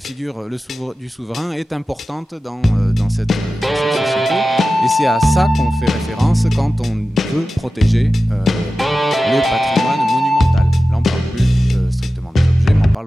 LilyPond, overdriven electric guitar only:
\new Staff \with { instrumentName = "Overdriven electric guitar" } { \time 4/4 \key d \dorian \tempo 4 = 93 r1 | r4. <a' d''>8 <g' e''>8 <e'' g''>8 a''4~ | a''2 r2 | r4. <a' d''>8 <g' e''>8 <e'' g''>8 a''4 |
r1 | }